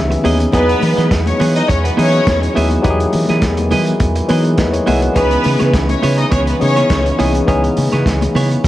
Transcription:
Already playing: C#2 C#3 D#3 E3 G#3 B3 C#4 D#4 F#4 G4 G#4 D#5 E5
0.11 muted clean electric guitar stroke, closed hi-hat
0.23 D#2 E3 B3 C#4 D#4 E4 G#4 D#5, open hi-hat, high conga
0.40 muted clean electric guitar stroke, closed hi-hat
0.52 E2 B2 F#3 B3 D#4 E4 G#4 B4 D#5, kick, closed hi-hat, muted conga, low conga
0.69 muted clean electric guitar stroke, closed hi-hat
0.81 E3, muted clean electric guitar stroke, open hi-hat, high conga
0.96 E3 B3 E4 G#4 D#5, snare, closed hi-hat, high conga
1.11 E2, muted clean electric guitar stroke, kick, snare, closed hi-hat
1.26 C#4 C#5, muted clean electric guitar stroke, closed hi-hat, high conga
1.40 E3 B3 E4 G#4 D#5, open hi-hat, muted conga, low conga
1.55 D#4 D#5, muted clean electric guitar stroke, closed hi-hat
1.69 E2 C#4 C#5, kick, closed hi-hat
1.84 B3 B4, muted clean electric guitar stroke, closed hi-hat
1.97 E3 F#3 B3 C#4 D#4 E4 G#4 C#5 D#5, open hi-hat, muted conga, high conga
2.13 muted clean electric guitar stroke, closed hi-hat
2.26 E2, muted clean electric guitar stroke, kick, snare, closed hi-hat, muted conga, high conga
2.42 muted clean electric guitar stroke, closed hi-hat
2.54 D#2 F#3 B3 D#4 E4 G#4 E5, open hi-hat, high conga
2.71 muted clean electric guitar stroke, closed hi-hat
2.82 E2 F#3 B3 D#4 E4 G4 G#4 A#4 D#5, kick, closed hi-hat, muted conga, low conga
2.90 G#4
3.00 muted clean electric guitar stroke, closed hi-hat
3.13 E3, muted clean electric guitar stroke, open hi-hat, high conga
3.28 E3 B3 E4 G#4 D#5, snare, closed hi-hat, high conga
3.42 E2, muted clean electric guitar stroke, kick, snare, closed hi-hat, muted conga
3.57 muted clean electric guitar stroke, closed hi-hat, high conga
3.71 E3 B3 E4 G#4 D#5, open hi-hat, low conga
3.86 muted clean electric guitar stroke, closed hi-hat
4.00 E2, kick, closed hi-hat, muted conga
4.15 muted clean electric guitar stroke, closed hi-hat
4.28 E3 F#3 B3 D#4 E4 G#4 B4 D#5, open hi-hat, muted conga, high conga
4.44 muted clean electric guitar stroke, closed hi-hat
4.57 E2 F#4 B4 D#5, muted clean electric guitar stroke, kick, snare, closed hi-hat, muted conga, high conga
4.73 G#4 C#5, muted clean electric guitar stroke, closed hi-hat
4.86 C2 B3 E4 G#4 A#4 D#5 E5 F#5, open hi-hat, muted conga, high conga
5.02 F#4 B4, muted clean electric guitar stroke, closed hi-hat
5.15 C#2 C#3 E3 B3 C#4 D#4 E4 G#4 B4 C#5, kick, closed hi-hat, muted conga, low conga
5.31 muted clean electric guitar stroke, closed hi-hat
5.44 C#3, muted clean electric guitar stroke, open hi-hat, high conga
5.60 C#3 B3 E4 G#4 C#5, snare, closed hi-hat, high conga
5.73 C#2, muted clean electric guitar stroke, kick, snare, closed hi-hat
5.89 C#4 C#5, muted clean electric guitar stroke, closed hi-hat, high conga
6.03 C#3 B3 E4 G#4 C#5, open hi-hat, muted conga, low conga
6.17 D#4 D#5, muted clean electric guitar stroke, closed hi-hat
6.31 C#2 B3 C#4 E4 G#4 C#5, kick, closed hi-hat, muted conga
6.47 B3 B4, muted clean electric guitar stroke, closed hi-hat
6.59 C#3 E3 B3 C#4 D#4 G#4 C#5, muted clean electric guitar stroke, open hi-hat, muted conga, high conga
6.76 B3 E4 G#4 C#5, closed hi-hat
6.90 C#2, muted clean electric guitar stroke, kick, snare, closed hi-hat, muted conga, high conga
7.06 muted clean electric guitar stroke, closed hi-hat
7.18 C2 E3 B3 C#4 D#4 E4 G#4 D#5, open hi-hat, high conga
7.34 muted clean electric guitar stroke, closed hi-hat
7.47 C#2 E3 B3 C#4 D#4 E4 G#4 C#5, kick, closed hi-hat, low conga
7.63 muted clean electric guitar stroke, closed hi-hat
7.77 C#3, muted clean electric guitar stroke, open hi-hat, high conga
7.92 C#3 B3 E4 G#4 C#5, snare, closed hi-hat, high conga
8.06 C#2, muted clean electric guitar stroke, kick, snare, closed hi-hat
8.21 muted clean electric guitar stroke, closed hi-hat, high conga
8.35 C#3 B3 E4 G#4 C#5, open hi-hat, low conga
8.50 muted clean electric guitar stroke, closed hi-hat
8.64 muted conga

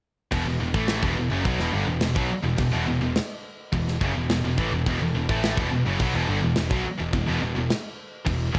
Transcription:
0.32 E1 E2 B2, kick, crash
0.46 E1 E2 B2
0.60 E1 E2 B2
0.74 A1 A2 E3 A3, kick
0.88 snare, crash
1.02 E1 E2 B2, kick
1.17 E1 E2 B2
1.31 F#1 F#2 C#3
1.45 B1 B2 F#3, kick, crash
1.58 E1 E2 B2, snare
1.73 G1 G2 D3
1.87 E1 E2 B2
2.01 E1 E2 B2, snare, crash
2.15 B1 B2 F#3, kick
2.30 muted distorted electric guitar stroke, muted picked electric bass stroke
2.44 E1 E2 B2
2.58 E1 E2 B2, kick, crash
2.72 E1 E2 B2
2.88 E1 E2 B2
3.02 E1 E2 B2
3.16 snare, crash
3.73 E1 E2 B2, kick, crash
3.88 snare
4.01 F#1 F#2 C#3, kick
4.15 E1 E2 B2
4.30 E1 E2 B2, snare, crash
4.44 E1 E2 B2
4.58 A1 A2 E3, kick
4.72 E1 E2 B2
4.86 E1 E2 B2, kick, crash
5.00 E1 E2 B2
5.14 E1 E2 B2
5.29 A1 A2 E3 A3, kick
5.44 snare, crash
5.57 E1 E2 B2, kick
5.71 E1 E2 B2
5.86 F#1 F#2 C#3
6.00 B1 B2 F#3, kick, crash
6.14 E1 E2 B2
6.28 G1 G2 D3
6.42 E1 E2 B2
6.56 E1 E2 B2, snare, crash
6.70 B1 B2 F#3, kick
6.84 muted distorted electric guitar stroke, muted picked electric bass stroke
6.98 E1 E2 B2
7.13 E1 E2 B2, kick, crash
7.26 E1 E2 B2
7.41 E1 E2 B2
7.55 E1 E2 B2
7.70 snare, crash
8.25 E1 E2 B2, kick, crash
8.53 F#1 F#2 C#3, kick

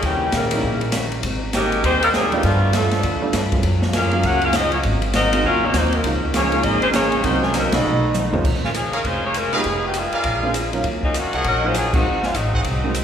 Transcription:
0.02 D#2 A#2 C#3 D#3 E3 G3 A#3 C#4 G4, kick, ride
0.06 E4
0.32 A#2 C#3 D#3 G3 A#3 C#4 E4, snare, hi-hat pedal, ride
0.36 A#4
0.51 G3 A#3 C#4 D#4 E4, ride
0.63 A#1 D#3 G3 C#4, kick
0.67 E4
0.81 ride
0.92 D#3 G3 C#4 E4, snare, hi-hat pedal, ride
1.12 ride
1.23 G#1 G#2 G3 C4 D#4, kick, ride
1.53 G#2 D#3 G3 G#3 A#3 C4 D#4 G4 A#4, snare, hi-hat pedal, ride
1.72 ride
1.83 D#2 G#2 D#3 G3 G#3 C4 D#4 G4 C5, kick, ride
2.03 G3 A#3 C4 D#4 A#4, ride
2.13 G#2 C3 D#3 G3 G#3 C4 D#4 G#4, snare, hi-hat pedal
2.32 C3 D#3 G3 G#3 A3 B3 C4 D4 F4 G4, ride
2.43 G2 B2 D3 F3 G3 A3 B3 D4 F4 A4, kick, ride
2.72 D3 F3 G3 A3 B3 D4 F4 A4, snare, hi-hat pedal, ride
2.91 snare, ride
3.03 D2 G3 B3 F4 A4, kick, ride
3.22 G3 A3 B3 D4 F4
3.33 G2 G3 B3 F4 A4, snare, hi-hat pedal, ride
3.52 F#3 G#3 A#3 C#4 F4, kick, ride
3.63 F#2 F#3 A#3 F4, kick, ride
3.67 G#4
3.82 snare
3.93 F#3 A#3 C#4 F4 G#4 A#4 F5, snare, hi-hat pedal, ride
4.11 F#3 G#3 A#3 C#4 F4, ride
4.23 C#2 F#3 A#3 C#4 F4 F#4 G#4 A#4 F#5, kick, ride
4.42 A#3 C#4 F4 G#4 A#4 F5, ride
4.53 F#3 A#3 C4 D#4 F4 G#4 D#5, snare, hi-hat pedal, ride
4.72 F3 A#3 C#4 F4 G#4 C#5, ride
4.83 G#1 G#2 F#3 A#3 C4, kick, ride
5.02 ride
5.13 G#2 F#3 A#3 C4 D#4 F#4 A#4 D#5, snare, hi-hat pedal, ride
5.33 G#3 A#3 C4 D#4 F#4, ride
5.44 D#2 G#2 F#3 A#3 C4 C#4 F4 F#4 A#4 F5, kick
5.65 A#3 C#4 D#4 F#4 C#5
5.73 D#2 G#2 D#3 F#3 A#3 C4 D#4 F#4 C5, snare, hi-hat pedal, ride
5.77 C4
5.93 D#3 F#3 A#3 C4 D#4 A#4, ride
6.04 C#2 C#3 F3 G#3 A#3 C#4 D#4 F4, kick, ride
6.33 C#3 F3 G#3 A#3 C#4 D#4 F4 G#4 C#5, snare, hi-hat pedal, ride
6.52 G#3 A#3 C#4 D#4 F4, ride
6.63 G#1 C#3 F3 G#3 A#3 D#4 F4 G#4 D#5, kick, ride
6.81 G#3 C4 C#4 F4 C5, ride
6.91 C#3 F3 G#3 A#3 C#4 F4 G#4 C#5, snare, hi-hat pedal, ride
6.96 A#3 D#4
7.12 ride
7.22 C2 C3 D#3 F#3 A#3 C4 D#4 F#4 C5, kick, ride
7.26 A#3 D#4
7.41 F3 G#3 A#3 C#4 G#4, snare
7.53 C3 D#3 F#3 A#3 C4 D#4 A#4, snare, hi-hat pedal, ride
7.70 C2 F#3 A3 B3 D#4 F#4 A4 D#5, snare, ride
7.83 B1 B2 F3 A3 D#4
8.14 B2 F3 A3 D#4, hi-hat pedal, high tom
8.32 F2 G#3 A#3 C4 C#4 F4, mid tom
8.44 A#1, kick, crash
8.55 snare
8.64 G#3 A#3 C#4 F4, snare
8.74 F3 A#3 C#4 G#4, hi-hat pedal, ride
8.92 G#3 C#4 F4 G#4 A#4 C#5 F5, muted upright bass stroke, ride
9.04 F1 G#3 C#4 F4 C5, kick, ride
9.25 A#3 F4 G#4 C#5
9.34 G#3 C#4 F4 A#4, hi-hat pedal, ride
9.53 F3 G#3 B3 D#4 F4 G4 G#4 B4 D#5 F5, ride
9.57 B3
9.64 F1, kick, ride
9.86 D#3 G#3 B3 G4
9.94 hi-hat pedal, ride
9.98 G#3 B3 D#4 F4
10.12 G#4 A#4 D5 F5, muted upright bass stroke, ride
10.24 A#1, kick, ride
10.43 G#3 A#3 C4 D4 F4
10.54 hi-hat pedal, ride
10.73 F#3 A#3 C#4 D#4 F4, ride
10.84 D#2, kick, ride
11.03 F#3 A#3 C#4 D#4, kick
11.14 D#3 A#3 C#4 F#4, hi-hat pedal, ride
11.24 F#2
11.33 C#2 F3 A#3 C#4 G#4 A#4 C#5 D#5 F#5, ride
11.44 A#1 F#3 C#4 D#4 A#4, kick, ride
11.63 F#3 G#3 A#3 C#4 D#4 F4 C5
11.74 F3 A#3 C#4 G#4, hi-hat pedal, ride
11.93 D#3 G#3 A#3 C4 D#4 F#4, kick, crash
12.05 G#1
12.23 F#3 A#3 C#4 F4, snare
12.34 A1 F#3 G#3 C4 D#4, hi-hat pedal, ride
12.53 G#4 C5 D#5 F#5, kick
12.64 C2, kick, ride
12.84 G#3 A#3 C4 D#4 F#4
12.94 hi-hat pedal, ride

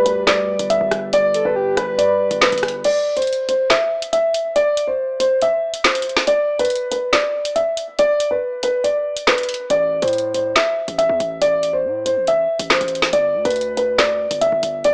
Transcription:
Already playing: D2 G3 G4 B4 D5
0.06 B4, closed hi-hat
0.27 D5, snare, clap, closed hi-hat
0.59 G1, closed hi-hat
0.70 E5, closed hi-hat
0.81 G1
0.91 G1, cross-stick, closed hi-hat
1.13 D5, closed hi-hat
1.34 A4, closed hi-hat
1.45 G1 B4
1.56 G4
1.77 B4, cross-stick, closed hi-hat
1.98 D5, closed hi-hat
2.31 G1, closed hi-hat
2.42 B4, snare, clap
2.52 G1, closed hi-hat
2.58 closed hi-hat
2.63 cross-stick, closed hi-hat
2.68 closed hi-hat
2.84 D5, closed hi-hat, crash
3.17 C5, closed hi-hat
3.22 closed hi-hat
3.27 closed hi-hat
3.33 closed hi-hat
3.49 C5, closed hi-hat
3.70 E5, snare, clap, closed hi-hat
4.02 closed hi-hat
4.13 E5, closed hi-hat
4.34 closed hi-hat
4.56 D5, closed hi-hat
4.77 closed hi-hat
4.87 C5
5.20 C5, closed hi-hat
5.42 E5, closed hi-hat
5.74 closed hi-hat
5.84 C5, snare, clap
5.95 closed hi-hat
6.02 closed hi-hat
6.09 closed hi-hat
6.17 snare
6.27 D5, closed hi-hat
6.59 B4, closed hi-hat
6.65 closed hi-hat
6.70 closed hi-hat
6.75 closed hi-hat
6.92 B4, closed hi-hat
7.13 D5, snare, clap, closed hi-hat
7.45 closed hi-hat
7.56 E5, closed hi-hat
7.77 closed hi-hat
7.99 D5, closed hi-hat
8.20 closed hi-hat
8.31 B4
8.63 B4, closed hi-hat
8.84 D5, closed hi-hat
9.17 closed hi-hat
9.27 B4, snare, clap
9.38 closed hi-hat
9.43 closed hi-hat
9.49 closed hi-hat
9.54 closed hi-hat
9.70 A1 D5, closed hi-hat
10.02 A2 C5, closed hi-hat
10.08 closed hi-hat
10.13 closed hi-hat
10.18 closed hi-hat
10.34 C5, closed hi-hat
10.56 E5, snare, clap, closed hi-hat
10.88 A1, closed hi-hat
10.98 E5, closed hi-hat
11.09 E2
11.20 A1, closed hi-hat
11.42 D5, closed hi-hat
11.63 closed hi-hat
11.73 C5
11.84 A2
12.06 C5, closed hi-hat
12.17 A1
12.27 E5, closed hi-hat
12.59 A1, closed hi-hat
12.70 C5, snare, clap
12.81 A1, closed hi-hat
12.88 closed hi-hat
12.95 closed hi-hat
13.02 snare
13.13 G1 D5, closed hi-hat
13.34 D2
13.45 D2 B4, closed hi-hat
13.50 closed hi-hat
13.56 closed hi-hat
13.61 closed hi-hat
13.77 B4, closed hi-hat
13.98 D5, snare, clap, closed hi-hat
14.31 G1, closed hi-hat
14.41 E5, closed hi-hat
14.52 G1
14.63 G1, closed hi-hat
14.84 D5, closed hi-hat

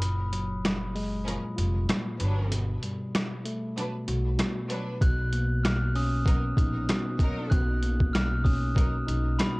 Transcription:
Already playing: F#1
0.01 A#2, closed hi-hat
0.32 F#3, closed hi-hat
0.65 cross-stick, snare, closed hi-hat
0.95 G#3, open hi-hat
1.26 A#2 F3 C#4 A#4, closed hi-hat
1.56 F1 F4, closed hi-hat
1.88 A#2, cross-stick, snare, closed hi-hat
2.20 G1 F#3 D4 B4, closed hi-hat
2.50 B2, closed hi-hat
2.83 G3, closed hi-hat
3.15 cross-stick, snare, closed hi-hat
3.45 A3, closed hi-hat
3.77 B2 F#3 D4 B4, closed hi-hat
4.08 B1 F#4, closed hi-hat
4.38 B2, cross-stick, snare, closed hi-hat
4.70 F#3 D4 B4, closed hi-hat
5.01 B1 B2 F#6, kick, closed hi-hat
5.33 A#3, closed hi-hat
5.64 F6, cross-stick, snare, closed hi-hat
5.95 C#4 D#6, open hi-hat
6.26 F#3 B3 D#4 A#4, kick, closed hi-hat
6.57 A#1 D#4, kick, closed hi-hat
6.89 B2, cross-stick, snare, closed hi-hat
7.19 F#3 D#4 A#4, kick, closed hi-hat
7.50 B1 B2 F#6, kick, closed hi-hat
7.83 A#3, closed hi-hat
8.00 kick
8.13 F6, cross-stick, snare, closed hi-hat
8.44 C#4 D#6, kick, open hi-hat
8.75 B2 F#3 D#4 A#4, kick, closed hi-hat
9.07 B1 D#4, closed hi-hat
9.39 B2 B5, cross-stick, snare, closed hi-hat

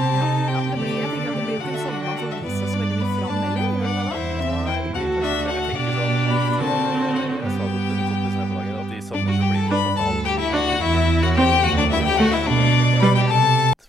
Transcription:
Already playing: C3 C4 G4 A5
0.20 D#4 A4
0.48 C4 G4 G5
0.76 D3 A3 G4 D5
1.05 D4 A4
1.33 A3 G4
1.60 D3 F#4 A4 F#5
1.74 E5
1.88 D4 F#4 F#5
2.03 G5
2.16 F#4 A4 F#5
2.31 E5
2.44 G2 B3 B4 D5
2.73 D4 D5
3.00 B3 B4 B5
3.27 G2 D4 D5 A5
3.56 B3 B4 G5
3.83 D4 D5 F#5
4.11 E2 E4 C5 E5
4.40 C4 E5
4.66 E4 C5 G5
4.94 D2 F#4 A4 F#5
5.21 D4 F#4 E5
5.48 F#4 A4 F#5
5.75 B2 D4 G4 D5
6.31 B5
6.59 D3 C4 F#4 A5
7.15 F#5
7.44 G2 B3 G4 G5
9.14 G2 D4 D5
9.28 F#4 F#5
9.41 G4 G5
9.55 A4 A5
9.69 D4 B4 B5
9.97 D2 A4 A5
10.25 G4 G5
10.39 E4 E5
10.53 D4 F#4 F#5
10.81 E2 E4 E5
11.23 F#4 F#5
11.36 C4 G4 G5
11.63 D2 F#4 F#5
11.77 D4 D5
11.91 E4 E5
12.03 G4 G5
12.18 A3 F#4 F#5
12.31 E4 E5
12.46 B2 D4 D5
13.00 G3 B4 B5
13.15 G4 G5
13.28 C3 A4 A5

